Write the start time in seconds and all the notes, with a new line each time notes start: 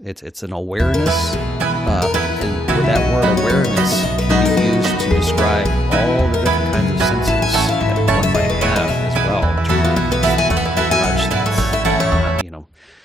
0.79 E2 E4
0.94 A#4
1.06 E3 G#3 B3 E4 B4 G#5
1.33 B1 B2 G#4
1.60 E3 G#3 B3 E4 B4 G#5
1.75 B3 E4
1.87 E2
2.02 A#4
2.14 E3 G#3 B3 E4 B4 G#5
2.29 B3 E4
2.41 D#2 B2 G#4
2.68 C#2 E3 G#3 B3 E4 F#4 B4 G#5
2.83 B3 E4
2.95 B1 B2 F#4 D#5
3.22 F#3 B3 D#4 F#4 D#5 B5
3.37 D#4 F#4 C#5
3.49 F#1 F#2 B4
3.64 C#5
3.76 F#3 B3 D#4 F#4 D#5 B5
3.91 D#4 F#4 E5
4.03 B1 B2 D#5
4.18 B4
4.29 F#3 B3 D#4 F#4 G#4 D#5 B5
4.45 A4
4.56 F#1 F#2 F#4 B4
4.73 D#4
4.83 F#3 B3 D#4 F#4 D#5 B5
5.00 B4
5.10 E2 G#4
5.27 A#4
5.37 E3 G#3 B3 E4 B4 G#5
5.64 B1 B2 G#4
5.91 E3 G#3 B3 E4 B4 G#5
6.07 B3 E4
6.19 E2
6.34 A#4
6.45 E3 G#3 B3 E4 B4 G#5
6.60 B3 E4
6.73 C#2 F#2 G#4
7.00 B1 G#2 B3 E4 F#4 B4 G#5
7.27 A1 A2 E4 A5
7.42 G#5
7.53 E3 A3 C#4 E4 C#5 F#5 A5
7.68 C#4 E4 F5
7.81 G#1 G#2 E4 E5
7.96 A4
8.07 F#1 F#2 A3 C#4 E4 C#5 A5
8.23 E5
8.34 E1 E2 G#4 D#5
8.50 B4
8.61 E3 G#3 B3 E4 B4 C#5 G#5
8.76 D#5
8.88 B1 B2 E5
9.15 E3 G#3 B3 E4 B4 G#5
9.30 B3 E4
9.42 E2 E3
9.58 E4
9.68 E3 B3 E4 F#4 A4 B4 F#5
9.84 B3 F4
9.96 B1 B2 E4 F#4
10.12 B3 B4
10.23 E3 B3 E4 F#4 A4 B4 E5 F#5
10.38 E4 G#5
10.50 E2 A3 F#5
10.57 B3
10.65 E4 B4
10.77 E3 B3 E4 F#4 A4 B4 E5 F#5
10.91 E4 F#4 G#5
11.03 B1 F#2 E4 F#5
11.18 A4 E5
11.31 G#2 B3 E4 B4 D5 F#5
11.46 A4 C#5
11.58 A1 A2 A3 C#5
11.73 E4 E5
11.85 E3 A3 C#4 E4 C#5 F#5 A5
12.00 A3 C#5
12.12 E2 E4
12.27 A3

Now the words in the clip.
It's it's an awareness, uh, and that word awareness can be used to describe all the different kinds of senses that one might have as well, in terms of just you know touch and uh, you know